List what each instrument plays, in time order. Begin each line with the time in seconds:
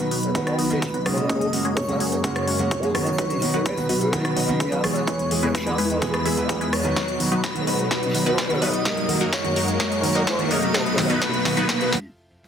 Already playing: analog synth pad B2 F#3 D#4 B4, digital synth lead B4, riser
0.00 grand piano F#4
0.11 supersaw synth F#3 B3 D#4 F#4 B4, open hi-hat
0.23 closed hi-hat
0.34 grand piano D#3 F#3 B3 F#4, digital synth lead B4, kick, closed hi-hat
0.47 cross-stick, closed hi-hat
0.58 supersaw synth F#3 B3 D#4 F#4 D#5, open hi-hat
0.70 grand piano D#3 F#3 B3 F#4, closed hi-hat
0.82 kick, closed hi-hat
0.94 supersaw synth F#3 B3 D#4 F#4 B4, closed hi-hat
1.05 grand piano C#3 G#3 A#3 F#4, digital synth lead D#5, cross-stick, open hi-hat
1.18 closed hi-hat
1.29 analog synth pad F#2 F#3 G#4 A#4, supersaw synth G#3 A#3 C#4 F#4 G#4, kick, closed hi-hat
1.41 closed hi-hat
1.53 grand piano C#3 G#3 A#3 F#4, open hi-hat
1.65 supersaw synth G#3 A#3 C#4 F#4 G#4, closed hi-hat
1.77 digital synth lead C#5, kick, closed hi-hat
1.88 grand piano C#3 G#3 A#3 F#4, closed hi-hat
2.00 supersaw synth G#3 A#3 C#4 F#4 G#4, open hi-hat
2.12 closed hi-hat
2.23 grand piano C#3 G#3 A#3 F#4, digital synth lead C#5, kick, closed hi-hat
2.36 cross-stick, closed hi-hat
2.48 supersaw synth G#3 A#3 C#4 F#4 C#5, open hi-hat
2.59 grand piano C#3 G#3 A#3 F#4, closed hi-hat
2.71 kick, closed hi-hat
2.83 supersaw synth G#3 A#3 C#4 F#4 G#4, closed hi-hat
2.94 grand piano D#3 F#3 B3 F#4, digital synth lead C#5, cross-stick, open hi-hat
3.07 closed hi-hat
3.18 analog synth pad B2 D#4 B4, supersaw synth F#3 B3 D#4 F#4 B4, kick, closed hi-hat
3.30 closed hi-hat
3.42 grand piano D#3 F#3 B3 F#4, open hi-hat
3.54 supersaw synth F#3 B3 D#4 F#4 B4, closed hi-hat
3.66 digital synth lead B4, kick, closed hi-hat
3.77 grand piano D#3 F#3 B3 F#4, closed hi-hat
3.89 supersaw synth F#3 B3 D#4 F#4 B4, open hi-hat
4.01 closed hi-hat
4.12 grand piano D#3 F#3 B3 F#4, digital synth lead B4, kick, closed hi-hat
4.25 cross-stick, closed hi-hat
4.36 supersaw synth F#3 B3 D#4 F#4 D#5, open hi-hat
4.48 grand piano D#3 F#3 B3 F#4, closed hi-hat
4.60 kick, closed hi-hat
4.72 supersaw synth F#3 B3 D#4 F#4 B4, closed hi-hat
4.83 grand piano E3 G#3 B3 G#4, digital synth lead C#5, cross-stick, open hi-hat
4.96 closed hi-hat
5.07 analog synth pad E2 E3 G#4, supersaw synth G#3 B3 E4 G#4 B4, kick, closed hi-hat
5.19 closed hi-hat
5.31 grand piano E3 G#3 B3 G#4, open hi-hat
5.43 supersaw synth G#3 B3 E4 G#4 B4, closed hi-hat
5.55 digital synth lead B4, kick, closed hi-hat
5.66 grand piano E3 G#3 B3 G#4, closed hi-hat
5.78 supersaw synth G#3 B3 E4 G#4 B4, open hi-hat
5.90 closed hi-hat
6.01 grand piano E3 G#3 B3 G#4, digital synth lead B4, kick, closed hi-hat
6.14 cross-stick, closed hi-hat
6.25 grand piano E3 G#3 B3 G#4, supersaw synth G#3 B3 E4 G#4 E5, open hi-hat
6.37 grand piano E3 G#3 B3 B4, closed hi-hat
6.49 grand piano E3 G#3 B3 G#4, kick, closed hi-hat
6.61 supersaw synth G#3 B3 E4 G#4 B4, closed hi-hat
6.73 digital synth lead C#5, cross-stick, open hi-hat
6.84 grand piano D#3 F#3 B3 B4, closed hi-hat
6.96 analog synth pad B2 F#3 D#4, supersaw synth F#3 B3 D#4 F#4 B4, kick, snare, closed hi-hat
7.08 closed hi-hat
7.20 grand piano D#3 F#3 B3 F#4, open hi-hat
7.32 supersaw synth F#3 B3 D#4 F#4 B4, closed hi-hat
7.43 digital synth lead B4, kick, snare, closed hi-hat
7.55 grand piano D#3 F#3 B3 F#4, closed hi-hat
7.67 supersaw synth F#3 B3 D#4 F#4 B4, open hi-hat
7.79 closed hi-hat
7.91 supersaw synth F#3 B3 D#4 F#4 B4, digital synth lead B4, kick, snare, closed hi-hat
8.03 closed hi-hat
8.14 grand piano D#3 F#3 B3 F#4, open hi-hat
8.26 supersaw synth F#3 B3 D#4 F#4 B4, closed hi-hat
8.38 kick, snare, closed hi-hat
8.49 grand piano D#3 F#3 B3 F#4, closed hi-hat
8.62 supersaw synth F#3 B3 D#4 F#4 B4, digital synth lead D#5, open hi-hat
8.74 closed hi-hat
8.85 analog synth pad F#2 F#3 G#4 A#4, supersaw synth F#3 A#3 D#4 F#4 A#4, kick, snare, closed hi-hat
8.97 closed hi-hat
9.08 grand piano D#3 F#3 A#3 F#4, open hi-hat
9.21 supersaw synth F#3 A#3 D#4 F#4 A#4, closed hi-hat
9.33 digital synth lead C#5, kick, snare, closed hi-hat
9.44 grand piano D#3 F#3 A#3 F#4, closed hi-hat
9.56 supersaw synth F#3 A#3 D#4 F#4 A#4, open hi-hat
9.68 closed hi-hat
9.80 supersaw synth F#3 A#3 D#4 F#4 A#4, digital synth lead C#5, kick, snare, closed hi-hat
9.92 closed hi-hat
10.03 grand piano D#3 F#3 A#3 F#4, open hi-hat
10.15 supersaw synth F#3 A#3 D#4 F#4 A#4, closed hi-hat
10.27 kick, snare, closed hi-hat
10.38 grand piano D#3 F#3 A#3 F#4, closed hi-hat
10.51 supersaw synth F#3 A#3 D#4 F#4 A#4, digital synth lead D#5, open hi-hat
10.63 closed hi-hat
10.74 analog synth pad B2 F#3 D#4 B4, supersaw synth F#3 B3 D#4 F#4 B4, kick, snare, closed hi-hat
10.86 closed hi-hat
10.97 grand piano D#3 F#3 B3 F#4, snare, open hi-hat
11.10 supersaw synth F#3 B3 D#4 F#4 B4, closed hi-hat
11.22 supersaw synth F#3 B3 D#4 F#4 B4, digital synth lead B4, kick, snare, closed hi-hat
11.33 closed hi-hat
11.45 grand piano D#3 F#3 B3 F#4, snare, open hi-hat
11.57 supersaw synth F#3 B3 D#4 F#4 B4, closed hi-hat
11.69 supersaw synth F#3 B3 D#4 F#4 B4, digital synth lead B4, kick, snare, closed hi-hat
11.81 closed hi-hat
11.92 grand piano D#3 F#3 B3 F#4, snare, open hi-hat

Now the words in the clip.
Öyle 15 bin falan olduğunda zaten olmasını istemezsiniz. Öyle bir dünyada yaşanmaz olur tamam mı? Yani e, işler o kadar kötü olur. Patagonya bile o kadar kötü durumda değil.